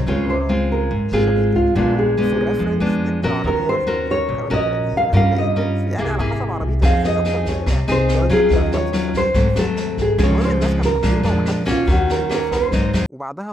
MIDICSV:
0, 0, Header, 1, 5, 480
1, 0, Start_track
1, 0, Key_signature, -5, "major"
1, 0, Tempo, 421348
1, 84, Time_signature, 4, 2, 24, 8
1, 14879, End_track
2, 0, Start_track
2, 0, Title_t, "Nylon-string guitar"
2, 0, Program_c, 0, 24
2, 103, Note_on_c, 0, 73, 90
2, 333, Note_off_c, 0, 73, 0
2, 338, Note_on_c, 0, 72, 71
2, 815, Note_off_c, 0, 72, 0
2, 819, Note_on_c, 0, 70, 70
2, 1258, Note_off_c, 0, 70, 0
2, 1295, Note_on_c, 0, 68, 82
2, 1736, Note_off_c, 0, 68, 0
2, 1774, Note_on_c, 0, 65, 72
2, 2016, Note_off_c, 0, 65, 0
2, 2027, Note_on_c, 0, 65, 75
2, 2258, Note_off_c, 0, 65, 0
2, 2262, Note_on_c, 0, 68, 70
2, 3646, Note_off_c, 0, 68, 0
2, 3955, Note_on_c, 0, 70, 88
2, 4163, Note_off_c, 0, 70, 0
2, 4204, Note_on_c, 0, 72, 87
2, 4677, Note_off_c, 0, 72, 0
2, 4683, Note_on_c, 0, 73, 85
2, 5156, Note_off_c, 0, 73, 0
2, 5165, Note_on_c, 0, 75, 88
2, 5637, Note_off_c, 0, 75, 0
2, 5663, Note_on_c, 0, 77, 90
2, 5720, Note_off_c, 0, 77, 0
2, 5885, Note_on_c, 0, 77, 99
2, 6110, Note_off_c, 0, 77, 0
2, 6132, Note_on_c, 0, 75, 75
2, 7502, Note_off_c, 0, 75, 0
2, 7806, Note_on_c, 0, 77, 86
2, 8031, Note_off_c, 0, 77, 0
2, 8036, Note_on_c, 0, 75, 87
2, 8513, Note_off_c, 0, 75, 0
2, 8532, Note_on_c, 0, 73, 77
2, 8956, Note_off_c, 0, 73, 0
2, 9018, Note_on_c, 0, 72, 79
2, 9485, Note_off_c, 0, 72, 0
2, 9488, Note_on_c, 0, 68, 82
2, 9713, Note_off_c, 0, 68, 0
2, 9722, Note_on_c, 0, 75, 89
2, 9950, Note_off_c, 0, 75, 0
2, 9954, Note_on_c, 0, 73, 81
2, 10434, Note_off_c, 0, 73, 0
2, 10450, Note_on_c, 0, 72, 87
2, 10921, Note_off_c, 0, 72, 0
2, 10924, Note_on_c, 0, 69, 85
2, 11399, Note_off_c, 0, 69, 0
2, 11409, Note_on_c, 0, 68, 78
2, 11634, Note_off_c, 0, 68, 0
2, 11660, Note_on_c, 0, 73, 81
2, 11879, Note_off_c, 0, 73, 0
2, 11903, Note_on_c, 0, 72, 79
2, 12360, Note_off_c, 0, 72, 0
2, 12365, Note_on_c, 0, 70, 83
2, 13335, Note_off_c, 0, 70, 0
2, 13342, Note_on_c, 0, 65, 71
2, 13561, Note_off_c, 0, 65, 0
2, 13577, Note_on_c, 0, 66, 73
2, 13799, Note_off_c, 0, 66, 0
2, 13802, Note_on_c, 0, 70, 70
2, 14032, Note_off_c, 0, 70, 0
2, 14063, Note_on_c, 0, 70, 72
2, 14282, Note_off_c, 0, 70, 0
2, 14299, Note_on_c, 0, 72, 71
2, 14879, Note_off_c, 0, 72, 0
2, 14879, End_track
3, 0, Start_track
3, 0, Title_t, "Nylon-string guitar"
3, 0, Program_c, 1, 24
3, 81, Note_on_c, 1, 49, 58
3, 88, Note_on_c, 1, 56, 51
3, 88, Note_on_c, 1, 60, 54
3, 93, Note_on_c, 1, 65, 63
3, 393, Note_off_c, 1, 56, 0
3, 395, Note_off_c, 1, 60, 0
3, 397, Note_off_c, 1, 65, 0
3, 559, Note_on_c, 1, 56, 48
3, 565, Note_on_c, 1, 60, 48
3, 565, Note_on_c, 1, 65, 48
3, 1019, Note_off_c, 1, 49, 0
3, 1034, Note_on_c, 1, 44, 51
3, 1039, Note_off_c, 1, 56, 0
3, 1041, Note_off_c, 1, 60, 0
3, 1042, Note_off_c, 1, 65, 0
3, 1285, Note_on_c, 1, 56, 55
3, 1287, Note_on_c, 1, 60, 64
3, 1293, Note_on_c, 1, 65, 61
3, 1966, Note_off_c, 1, 56, 0
3, 1966, Note_off_c, 1, 60, 0
3, 1970, Note_off_c, 1, 65, 0
3, 1974, Note_off_c, 1, 44, 0
3, 1999, Note_on_c, 1, 46, 55
3, 2003, Note_on_c, 1, 56, 63
3, 2005, Note_on_c, 1, 59, 53
3, 2012, Note_on_c, 1, 62, 53
3, 2444, Note_off_c, 1, 56, 0
3, 2446, Note_off_c, 1, 59, 0
3, 2448, Note_off_c, 1, 62, 0
3, 2477, Note_on_c, 1, 56, 54
3, 2485, Note_on_c, 1, 59, 51
3, 2491, Note_on_c, 1, 62, 53
3, 2937, Note_off_c, 1, 46, 0
3, 2952, Note_on_c, 1, 53, 52
3, 3162, Note_off_c, 1, 56, 0
3, 3166, Note_off_c, 1, 59, 0
3, 3167, Note_off_c, 1, 62, 0
3, 3193, Note_on_c, 1, 56, 54
3, 3201, Note_on_c, 1, 59, 50
3, 3208, Note_on_c, 1, 62, 66
3, 3640, Note_off_c, 1, 56, 0
3, 3644, Note_off_c, 1, 59, 0
3, 3645, Note_off_c, 1, 62, 0
3, 3684, Note_on_c, 1, 61, 54
3, 3688, Note_on_c, 1, 66, 62
3, 3694, Note_on_c, 1, 70, 72
3, 3893, Note_off_c, 1, 53, 0
3, 3926, Note_on_c, 1, 51, 53
3, 4365, Note_off_c, 1, 61, 0
3, 4367, Note_off_c, 1, 66, 0
3, 4368, Note_off_c, 1, 70, 0
3, 4406, Note_on_c, 1, 61, 56
3, 4410, Note_on_c, 1, 66, 45
3, 4416, Note_on_c, 1, 70, 58
3, 4860, Note_off_c, 1, 51, 0
3, 4882, Note_on_c, 1, 46, 48
3, 5085, Note_off_c, 1, 61, 0
3, 5088, Note_off_c, 1, 66, 0
3, 5091, Note_off_c, 1, 70, 0
3, 5127, Note_on_c, 1, 61, 62
3, 5136, Note_on_c, 1, 66, 64
3, 5137, Note_on_c, 1, 70, 71
3, 5807, Note_off_c, 1, 61, 0
3, 5809, Note_off_c, 1, 66, 0
3, 5811, Note_off_c, 1, 70, 0
3, 5818, Note_off_c, 1, 46, 0
3, 5848, Note_on_c, 1, 55, 56
3, 5849, Note_on_c, 1, 61, 59
3, 5852, Note_on_c, 1, 65, 51
3, 5858, Note_on_c, 1, 70, 59
3, 6287, Note_off_c, 1, 61, 0
3, 6287, Note_off_c, 1, 65, 0
3, 6292, Note_off_c, 1, 70, 0
3, 6335, Note_on_c, 1, 61, 47
3, 6341, Note_on_c, 1, 65, 52
3, 6345, Note_on_c, 1, 70, 55
3, 6781, Note_off_c, 1, 55, 0
3, 6789, Note_off_c, 1, 61, 0
3, 6792, Note_off_c, 1, 65, 0
3, 6795, Note_off_c, 1, 70, 0
3, 6814, Note_on_c, 1, 48, 53
3, 6818, Note_on_c, 1, 58, 49
3, 6823, Note_on_c, 1, 64, 49
3, 6828, Note_on_c, 1, 68, 55
3, 7011, Note_off_c, 1, 58, 0
3, 7011, Note_off_c, 1, 64, 0
3, 7017, Note_off_c, 1, 68, 0
3, 7055, Note_on_c, 1, 58, 54
3, 7064, Note_on_c, 1, 64, 55
3, 7069, Note_on_c, 1, 68, 56
3, 7731, Note_off_c, 1, 58, 0
3, 7733, Note_off_c, 1, 64, 0
3, 7737, Note_off_c, 1, 68, 0
3, 7745, Note_off_c, 1, 48, 0
3, 7771, Note_on_c, 1, 53, 60
3, 7773, Note_on_c, 1, 60, 59
3, 7777, Note_on_c, 1, 63, 57
3, 7779, Note_on_c, 1, 68, 59
3, 8209, Note_off_c, 1, 60, 0
3, 8211, Note_off_c, 1, 63, 0
3, 8212, Note_off_c, 1, 68, 0
3, 8258, Note_on_c, 1, 60, 47
3, 8263, Note_on_c, 1, 63, 46
3, 8267, Note_on_c, 1, 68, 51
3, 8703, Note_off_c, 1, 53, 0
3, 8728, Note_off_c, 1, 60, 0
3, 8729, Note_off_c, 1, 63, 0
3, 8732, Note_off_c, 1, 68, 0
3, 8742, Note_on_c, 1, 48, 56
3, 8973, Note_on_c, 1, 60, 57
3, 8977, Note_on_c, 1, 63, 65
3, 8983, Note_on_c, 1, 68, 58
3, 9410, Note_off_c, 1, 60, 0
3, 9413, Note_off_c, 1, 63, 0
3, 9414, Note_off_c, 1, 68, 0
3, 9450, Note_on_c, 1, 54, 65
3, 9455, Note_on_c, 1, 61, 62
3, 9463, Note_on_c, 1, 65, 66
3, 9669, Note_off_c, 1, 48, 0
3, 9697, Note_on_c, 1, 51, 56
3, 10129, Note_off_c, 1, 54, 0
3, 10131, Note_off_c, 1, 61, 0
3, 10133, Note_off_c, 1, 65, 0
3, 10175, Note_on_c, 1, 54, 49
3, 10179, Note_on_c, 1, 61, 44
3, 10183, Note_on_c, 1, 65, 53
3, 10492, Note_off_c, 1, 54, 0
3, 10494, Note_off_c, 1, 61, 0
3, 10497, Note_off_c, 1, 65, 0
3, 10627, Note_off_c, 1, 51, 0
3, 10647, Note_on_c, 1, 44, 51
3, 10648, Note_on_c, 1, 54, 54
3, 10653, Note_on_c, 1, 57, 55
3, 10660, Note_on_c, 1, 60, 57
3, 10787, Note_off_c, 1, 54, 0
3, 10791, Note_off_c, 1, 57, 0
3, 10793, Note_off_c, 1, 60, 0
3, 10892, Note_on_c, 1, 54, 59
3, 10897, Note_on_c, 1, 57, 61
3, 10903, Note_on_c, 1, 60, 68
3, 11572, Note_off_c, 1, 54, 0
3, 11572, Note_off_c, 1, 57, 0
3, 11576, Note_off_c, 1, 60, 0
3, 11583, Note_off_c, 1, 44, 0
3, 11603, Note_on_c, 1, 49, 62
3, 11604, Note_on_c, 1, 53, 56
3, 11612, Note_on_c, 1, 56, 62
3, 11615, Note_on_c, 1, 60, 64
3, 12047, Note_off_c, 1, 53, 0
3, 12048, Note_off_c, 1, 56, 0
3, 12052, Note_off_c, 1, 60, 0
3, 12090, Note_on_c, 1, 53, 53
3, 12098, Note_on_c, 1, 56, 50
3, 12098, Note_on_c, 1, 60, 54
3, 12411, Note_off_c, 1, 53, 0
3, 12413, Note_off_c, 1, 56, 0
3, 12415, Note_off_c, 1, 60, 0
3, 12542, Note_off_c, 1, 49, 0
3, 12561, Note_on_c, 1, 46, 57
3, 12564, Note_on_c, 1, 53, 60
3, 12568, Note_on_c, 1, 56, 54
3, 12573, Note_on_c, 1, 62, 56
3, 12766, Note_off_c, 1, 53, 0
3, 12769, Note_off_c, 1, 56, 0
3, 12772, Note_off_c, 1, 62, 0
3, 12798, Note_on_c, 1, 53, 56
3, 12803, Note_on_c, 1, 56, 55
3, 12808, Note_on_c, 1, 62, 63
3, 13245, Note_off_c, 1, 53, 0
3, 13247, Note_off_c, 1, 56, 0
3, 13249, Note_off_c, 1, 62, 0
3, 13277, Note_on_c, 1, 58, 61
3, 13284, Note_on_c, 1, 61, 64
3, 13290, Note_on_c, 1, 66, 65
3, 13501, Note_off_c, 1, 46, 0
3, 13523, Note_on_c, 1, 51, 61
3, 13965, Note_off_c, 1, 58, 0
3, 13968, Note_off_c, 1, 61, 0
3, 13971, Note_off_c, 1, 66, 0
3, 14007, Note_on_c, 1, 58, 52
3, 14016, Note_on_c, 1, 61, 49
3, 14022, Note_on_c, 1, 66, 52
3, 14462, Note_off_c, 1, 51, 0
3, 14469, Note_off_c, 1, 58, 0
3, 14474, Note_off_c, 1, 61, 0
3, 14475, Note_off_c, 1, 66, 0
3, 14494, Note_on_c, 1, 44, 49
3, 14501, Note_on_c, 1, 54, 53
3, 14501, Note_on_c, 1, 60, 59
3, 14508, Note_on_c, 1, 63, 58
3, 14696, Note_off_c, 1, 54, 0
3, 14697, Note_off_c, 1, 60, 0
3, 14700, Note_off_c, 1, 63, 0
3, 14733, Note_on_c, 1, 54, 52
3, 14737, Note_on_c, 1, 60, 56
3, 14743, Note_on_c, 1, 63, 57
3, 14879, Note_off_c, 1, 44, 0
3, 14879, Note_off_c, 1, 54, 0
3, 14879, Note_off_c, 1, 60, 0
3, 14879, Note_off_c, 1, 63, 0
3, 14879, End_track
4, 0, Start_track
4, 0, Title_t, "Upright bass"
4, 0, Program_c, 2, 32
4, 75, Note_on_c, 2, 37, 95
4, 993, Note_off_c, 2, 37, 0
4, 1034, Note_on_c, 2, 32, 72
4, 1262, Note_off_c, 2, 32, 0
4, 1272, Note_on_c, 2, 32, 85
4, 1723, Note_off_c, 2, 32, 0
4, 1758, Note_on_c, 2, 37, 69
4, 1984, Note_off_c, 2, 37, 0
4, 1997, Note_on_c, 2, 34, 100
4, 2914, Note_off_c, 2, 34, 0
4, 2960, Note_on_c, 2, 41, 84
4, 3184, Note_off_c, 2, 41, 0
4, 3195, Note_on_c, 2, 41, 73
4, 3645, Note_off_c, 2, 41, 0
4, 3680, Note_on_c, 2, 34, 81
4, 3904, Note_off_c, 2, 34, 0
4, 3914, Note_on_c, 2, 39, 91
4, 4832, Note_off_c, 2, 39, 0
4, 4885, Note_on_c, 2, 34, 76
4, 5107, Note_off_c, 2, 34, 0
4, 5129, Note_on_c, 2, 34, 84
4, 5572, Note_off_c, 2, 34, 0
4, 5604, Note_on_c, 2, 41, 72
4, 5826, Note_off_c, 2, 41, 0
4, 5839, Note_on_c, 2, 43, 106
4, 6755, Note_off_c, 2, 43, 0
4, 6804, Note_on_c, 2, 36, 76
4, 7026, Note_off_c, 2, 36, 0
4, 7050, Note_on_c, 2, 32, 74
4, 7493, Note_off_c, 2, 32, 0
4, 7530, Note_on_c, 2, 36, 74
4, 7750, Note_off_c, 2, 36, 0
4, 7772, Note_on_c, 2, 41, 106
4, 8682, Note_off_c, 2, 41, 0
4, 8731, Note_on_c, 2, 36, 73
4, 8951, Note_off_c, 2, 36, 0
4, 8973, Note_on_c, 2, 36, 85
4, 9415, Note_off_c, 2, 36, 0
4, 9452, Note_on_c, 2, 41, 73
4, 9671, Note_off_c, 2, 41, 0
4, 9688, Note_on_c, 2, 39, 94
4, 10602, Note_off_c, 2, 39, 0
4, 10646, Note_on_c, 2, 32, 84
4, 10869, Note_off_c, 2, 32, 0
4, 10890, Note_on_c, 2, 39, 76
4, 11334, Note_off_c, 2, 39, 0
4, 11365, Note_on_c, 2, 32, 76
4, 11589, Note_off_c, 2, 32, 0
4, 11603, Note_on_c, 2, 37, 103
4, 12520, Note_off_c, 2, 37, 0
4, 12561, Note_on_c, 2, 34, 81
4, 12787, Note_off_c, 2, 34, 0
4, 12801, Note_on_c, 2, 41, 82
4, 13251, Note_off_c, 2, 41, 0
4, 13286, Note_on_c, 2, 34, 71
4, 13510, Note_off_c, 2, 34, 0
4, 13528, Note_on_c, 2, 39, 107
4, 14443, Note_off_c, 2, 39, 0
4, 14488, Note_on_c, 2, 32, 82
4, 14712, Note_off_c, 2, 32, 0
4, 14731, Note_on_c, 2, 39, 76
4, 14879, Note_off_c, 2, 39, 0
4, 14879, End_track
5, 0, Start_track
5, 0, Title_t, "Drums"
5, 7769, Note_on_c, 9, 36, 60
5, 7774, Note_on_c, 9, 37, 56
5, 7774, Note_on_c, 9, 38, 23
5, 7883, Note_off_c, 9, 36, 0
5, 7888, Note_off_c, 9, 37, 0
5, 7888, Note_off_c, 9, 38, 0
5, 8016, Note_on_c, 9, 38, 20
5, 8130, Note_off_c, 9, 38, 0
5, 8256, Note_on_c, 9, 38, 20
5, 8370, Note_off_c, 9, 38, 0
5, 8490, Note_on_c, 9, 36, 22
5, 8495, Note_on_c, 9, 38, 22
5, 8604, Note_off_c, 9, 36, 0
5, 8609, Note_off_c, 9, 38, 0
5, 8731, Note_on_c, 9, 36, 56
5, 8732, Note_on_c, 9, 37, 62
5, 8732, Note_on_c, 9, 38, 25
5, 8845, Note_off_c, 9, 36, 0
5, 8846, Note_off_c, 9, 37, 0
5, 8846, Note_off_c, 9, 38, 0
5, 8975, Note_on_c, 9, 38, 22
5, 9089, Note_off_c, 9, 38, 0
5, 9211, Note_on_c, 9, 37, 55
5, 9211, Note_on_c, 9, 38, 20
5, 9325, Note_off_c, 9, 37, 0
5, 9325, Note_off_c, 9, 38, 0
5, 9450, Note_on_c, 9, 36, 24
5, 9455, Note_on_c, 9, 38, 20
5, 9563, Note_off_c, 9, 36, 0
5, 9569, Note_off_c, 9, 38, 0
5, 9687, Note_on_c, 9, 38, 25
5, 9689, Note_on_c, 9, 36, 59
5, 9801, Note_off_c, 9, 38, 0
5, 9802, Note_off_c, 9, 36, 0
5, 9931, Note_on_c, 9, 38, 22
5, 10044, Note_off_c, 9, 38, 0
5, 10172, Note_on_c, 9, 37, 54
5, 10172, Note_on_c, 9, 38, 24
5, 10286, Note_off_c, 9, 37, 0
5, 10286, Note_off_c, 9, 38, 0
5, 10407, Note_on_c, 9, 36, 21
5, 10411, Note_on_c, 9, 38, 20
5, 10521, Note_off_c, 9, 36, 0
5, 10525, Note_off_c, 9, 38, 0
5, 10640, Note_on_c, 9, 38, 22
5, 10645, Note_on_c, 9, 36, 59
5, 10754, Note_off_c, 9, 38, 0
5, 10759, Note_off_c, 9, 36, 0
5, 10886, Note_on_c, 9, 37, 55
5, 10886, Note_on_c, 9, 38, 22
5, 11000, Note_off_c, 9, 37, 0
5, 11000, Note_off_c, 9, 38, 0
5, 11123, Note_on_c, 9, 38, 21
5, 11237, Note_off_c, 9, 38, 0
5, 11365, Note_on_c, 9, 36, 22
5, 11366, Note_on_c, 9, 38, 22
5, 11479, Note_off_c, 9, 36, 0
5, 11480, Note_off_c, 9, 38, 0
5, 11601, Note_on_c, 9, 37, 60
5, 11601, Note_on_c, 9, 38, 24
5, 11605, Note_on_c, 9, 36, 59
5, 11715, Note_off_c, 9, 37, 0
5, 11715, Note_off_c, 9, 38, 0
5, 11719, Note_off_c, 9, 36, 0
5, 11845, Note_on_c, 9, 38, 20
5, 11959, Note_off_c, 9, 38, 0
5, 12082, Note_on_c, 9, 38, 23
5, 12196, Note_off_c, 9, 38, 0
5, 12323, Note_on_c, 9, 36, 21
5, 12327, Note_on_c, 9, 38, 23
5, 12437, Note_off_c, 9, 36, 0
5, 12441, Note_off_c, 9, 38, 0
5, 12563, Note_on_c, 9, 37, 59
5, 12563, Note_on_c, 9, 38, 23
5, 12565, Note_on_c, 9, 36, 56
5, 12677, Note_off_c, 9, 37, 0
5, 12677, Note_off_c, 9, 38, 0
5, 12679, Note_off_c, 9, 36, 0
5, 12808, Note_on_c, 9, 38, 23
5, 12922, Note_off_c, 9, 38, 0
5, 13049, Note_on_c, 9, 37, 54
5, 13049, Note_on_c, 9, 38, 23
5, 13163, Note_off_c, 9, 37, 0
5, 13163, Note_off_c, 9, 38, 0
5, 13289, Note_on_c, 9, 36, 22
5, 13294, Note_on_c, 9, 38, 23
5, 13402, Note_off_c, 9, 36, 0
5, 13408, Note_off_c, 9, 38, 0
5, 13529, Note_on_c, 9, 36, 56
5, 13535, Note_on_c, 9, 38, 25
5, 13643, Note_off_c, 9, 36, 0
5, 13649, Note_off_c, 9, 38, 0
5, 13777, Note_on_c, 9, 38, 21
5, 13891, Note_off_c, 9, 38, 0
5, 14014, Note_on_c, 9, 37, 56
5, 14014, Note_on_c, 9, 38, 22
5, 14128, Note_off_c, 9, 37, 0
5, 14128, Note_off_c, 9, 38, 0
5, 14251, Note_on_c, 9, 36, 23
5, 14256, Note_on_c, 9, 38, 22
5, 14365, Note_off_c, 9, 36, 0
5, 14370, Note_off_c, 9, 38, 0
5, 14491, Note_on_c, 9, 36, 52
5, 14492, Note_on_c, 9, 38, 23
5, 14605, Note_off_c, 9, 36, 0
5, 14605, Note_off_c, 9, 38, 0
5, 14739, Note_on_c, 9, 37, 60
5, 14739, Note_on_c, 9, 38, 21
5, 14853, Note_off_c, 9, 37, 0
5, 14853, Note_off_c, 9, 38, 0
5, 14879, End_track
0, 0, End_of_file